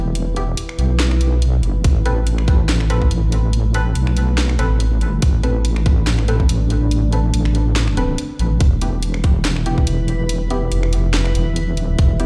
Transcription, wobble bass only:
0.00 0.56 E1 loud
0.79 1.62 B1 loud
1.63 1.83 G1 loud
1.84 3.10 A1 loud
3.11 3.94 A1 loud
3.96 4.57 B1 loud
4.59 5.03 A1 loud
5.03 5.21 G#1 loud
5.22 6.48 A1 loud
6.49 7.32 A1 loud
7.34 8.17 A1 loud
8.39 8.59 A1 loud
8.61 9.86 E1 loud
9.87 10.70 E1 loud
10.72 11.34 F1 loud
11.35 11.79 E1 loud
11.79 11.97 D#1 loud
11.99 12.26 E1 loud

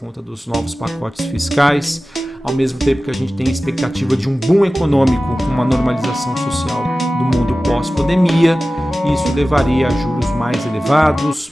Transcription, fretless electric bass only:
0.54 0.69 E2 medium
0.85 1.00 E3 medium
1.19 1.33 E3 medium
1.36 1.50 E2 medium
1.68 1.96 E3 medium
2.81 2.95 B1 medium
3.13 3.42 G2 medium
3.46 3.60 E2 medium
3.63 3.91 E3 medium
3.95 4.23 G2 medium
4.76 4.90 D2 medium
4.92 5.05 G2 medium
5.08 5.36 E2 medium
6.52 6.66 E2 medium
6.85 7.41 E3 medium
7.48 7.62 E2 medium
7.65 8.22 E3 medium
8.29 8.71 E3 medium
8.77 8.91 D2 medium
9.08 9.23 D2 medium
9.25 9.39 D2 medium
9.41 9.55 B1 medium
9.58 9.86 E2 medium
11.02 11.16 E2 medium

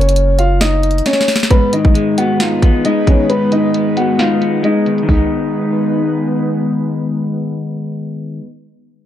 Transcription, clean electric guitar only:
1.51 2.63 G#2 medium
1.73 2.85 D#3 medium
1.95 2.84 G#3 medium
2.18 2.61 B3 loud
2.40 3.52 D#4 medium
2.63 3.74 B3 medium
2.85 3.74 G#3 medium
3.07 3.50 D#3 medium
3.30 4.42 G#2 medium
3.52 4.64 D#3 medium
3.75 4.62 G#3 medium
3.97 4.40 B3 loud
4.19 5.09 D#4 medium
4.41 5.08 B3 medium
4.63 5.06 G#3 medium
4.87 5.02 D#3 medium
5.03 8.39 D#3 medium
5.07 8.43 G#3 medium
5.07 8.47 B3 medium
5.15 8.51 D#4 medium

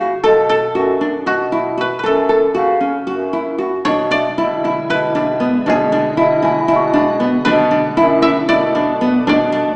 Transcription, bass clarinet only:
0.00 0.12 C#3 medium
0.23 0.67 B2 medium
0.75 1.18 F#2 medium
1.25 1.91 B2 medium
2.04 2.47 F#2 medium
2.56 3.00 C#3 medium
3.08 3.75 F#2 medium
3.86 4.30 B2 medium
4.38 4.82 B2 medium
4.89 5.55 B2 medium
5.67 6.11 B2 medium
6.18 6.62 B2 medium
6.70 7.35 B2 medium
7.47 7.90 B2 loud
7.98 8.42 F#2 medium
8.49 9.15 B2 medium
9.27 9.72 B2 medium

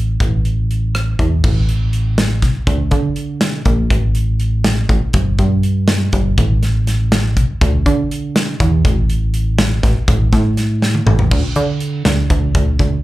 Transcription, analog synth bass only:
0.00 0.18 A1 loud
0.20 1.15 A1 loud
1.19 1.43 E2 medium
1.44 2.44 A1 loud
2.42 2.54 C2 loud
2.67 2.91 D2 loud
2.91 3.62 D3 medium
3.66 3.90 A#1 loud
3.90 4.86 A1 loud
4.89 5.01 A1 loud
5.14 5.38 G1 medium
5.39 6.09 G2 medium
6.13 6.37 G1 loud
6.38 7.38 A1 loud
7.37 7.48 C2 medium
7.61 7.85 D2 loud
7.86 8.56 D3 medium
8.60 8.84 E2 loud
8.85 9.79 A1 loud
9.83 9.95 A1 loud
10.08 10.32 A1 loud
10.33 11.03 A2 loud
11.06 11.30 A1 loud
11.31 11.43 D2 loud
11.56 12.03 D3 loud
12.05 12.29 D2 loud
12.30 12.54 D2 medium
12.55 12.78 D2 loud
12.79 13.04 D2 medium

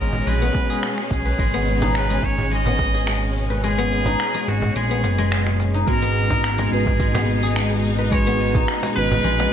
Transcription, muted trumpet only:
0.00 0.29 A#4 medium
0.27 0.83 B4 medium
1.12 1.98 G#4 medium
1.97 2.26 B4 medium
2.24 2.52 C#5 medium
2.54 3.33 D#5 loud
3.63 4.50 G#4 loud
4.48 4.77 F#4 loud
4.76 5.60 G#4 loud
5.87 6.68 A#4 loud
6.71 7.80 G#4 loud
8.12 8.64 C#5 loud
8.96 9.52 B4 loud

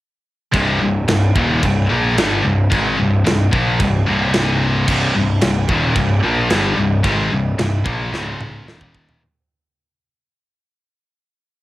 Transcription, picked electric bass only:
0.54 0.79 C1 medium
0.81 1.06 C1 medium
1.08 1.33 C1 medium
1.36 1.61 D#1 medium
1.63 1.88 C1 medium
1.90 2.15 A#1 loud
2.17 2.42 G1 loud
2.45 2.69 C1 medium
2.72 2.97 G#1 loud
3.00 3.24 C1 medium
3.27 3.51 C1 medium
3.53 3.78 A#1 medium
3.80 4.05 C1 medium
4.08 4.84 C1 loud
4.88 5.13 C1 loud
5.16 5.40 C1 medium
5.43 5.67 C1 medium
5.69 5.94 D#1 loud
5.96 6.21 C1 medium
6.24 6.48 A#1 medium
6.50 6.75 G1 loud
6.77 7.02 C1 medium
7.04 7.29 G#1 loud
7.32 7.57 C1 medium
7.59 7.84 C1 medium
7.86 8.11 A#1 medium
8.13 8.63 C#1 loud
8.67 9.17 D#1 loud

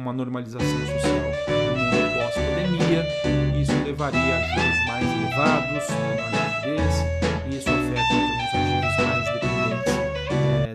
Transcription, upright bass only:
0.60 1.30 D2 medium
1.48 2.18 A1 medium
2.36 3.06 D2 medium
3.24 3.62 C#2 medium
3.68 4.06 D2 medium
4.12 4.83 E2 medium
5.01 5.72 B1 medium
5.89 6.60 A1 medium
6.78 7.48 E1 medium
7.66 8.37 B1 loud
8.54 9.25 F#1 medium
9.42 9.77 B1 loud
9.86 10.24 D2 medium
10.30 10.65 C#2 medium

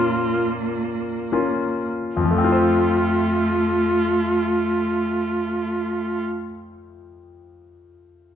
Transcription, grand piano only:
0.00 2.20 A#2 soft
0.00 1.32 A#3 soft
0.00 1.33 C#4 soft
0.00 1.33 F4 soft
1.32 2.13 A#3 soft
1.32 2.13 C#4 soft
1.32 2.13 F4 soft
2.17 6.22 F2 soft
2.24 6.29 F3 soft
2.31 6.36 A3 soft
2.38 6.44 C4 soft
2.44 6.50 F4 soft
2.52 6.57 C5 soft

